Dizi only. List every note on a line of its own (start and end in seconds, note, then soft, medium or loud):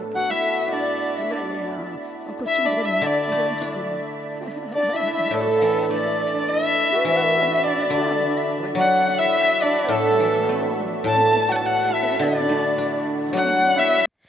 0.15 0.32 F#5 medium
0.30 0.75 E5 medium
0.73 1.18 D5 medium
1.17 1.34 E5 medium
1.32 1.74 D5 medium
2.46 2.81 E5 medium
2.84 3.06 E5 medium
3.04 3.89 D5 medium
4.75 4.95 D5 medium
4.93 5.12 E5 medium
5.13 5.36 E5 medium
5.35 5.42 A4 medium
5.41 5.50 F#4 medium
5.48 5.92 A4 medium
5.93 6.33 D5 medium
6.37 6.52 D5 medium
6.51 7.08 E5 medium
7.08 7.18 E5 medium
7.16 7.24 F#5 medium
7.23 7.51 E5 medium
7.54 7.65 E5 medium
7.66 7.92 D5 medium
7.96 8.39 D5 medium
8.37 8.51 E5 medium
8.78 9.13 F#5 loud
9.13 9.20 F#5 medium
9.18 9.92 E5 medium
9.90 10.78 A4 medium
11.06 11.51 A5 loud
11.50 11.64 F#5 medium
11.65 11.95 F#5 medium
11.93 12.24 E5 medium
12.22 12.29 D5 medium
12.28 12.36 E5 medium
12.34 13.06 D5 medium
13.34 13.79 F#5 medium
13.78 14.06 E5 medium